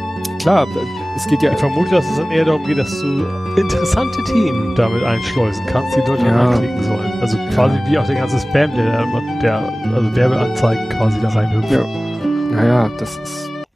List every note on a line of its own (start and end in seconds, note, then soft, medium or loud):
0.00 0.94 F#2 soft
0.00 0.32 A3 soft
0.00 0.43 A5 medium
0.16 0.60 F#3 soft
0.44 0.71 G3 soft
0.44 0.99 B5 medium
0.71 1.14 F#3 soft
0.97 3.15 F#2 soft
0.97 2.66 A5 medium
1.26 1.69 A3 soft
1.53 1.97 A4 soft
1.80 2.25 F#3 soft
2.08 2.53 A3 soft
2.37 2.81 F#3 soft
2.64 2.92 G3 soft
2.64 3.20 E6 medium
2.92 3.19 F#3 soft
3.18 5.34 F#2 medium
3.18 4.82 D6 medium
3.46 3.90 F#3 soft
3.73 4.17 C5 soft
4.01 4.44 F#3 soft
4.28 4.72 C4 soft
4.54 4.99 F#3 soft
4.81 5.10 G3 soft
4.81 5.38 C6 medium
5.08 5.53 F#3 soft
5.36 7.55 F#2 soft
5.36 6.48 A5 medium
5.65 6.09 C4 soft
5.92 6.37 C5 soft
6.21 6.65 F#3 soft
6.48 6.93 C4 soft
6.48 7.62 F#5 medium
6.76 7.21 F#3 soft
7.05 7.32 G3 soft
7.32 7.60 F#3 soft
7.60 9.80 G2 medium
7.60 8.72 G5 medium
7.88 8.33 D3 soft
8.16 8.61 B4 soft
8.45 8.89 D3 soft
8.72 9.17 B3 soft
8.72 9.29 A5 medium
9.01 9.45 D3 soft
9.27 9.56 E3 soft
9.27 9.85 G5 medium
9.56 9.84 D3 soft
9.83 10.98 A2 soft
9.83 11.64 F#5 medium
10.13 10.59 F#3 soft
10.41 10.89 A4 soft
10.72 11.02 F#3 soft
11.02 12.20 A2 soft
11.32 11.81 E3 soft
11.62 12.13 G4 soft
11.62 12.24 E5 medium
11.94 12.22 E3 soft
12.21 13.64 D3 soft
12.21 13.64 F#3 soft
12.21 13.64 D4 soft
12.21 13.64 D5 medium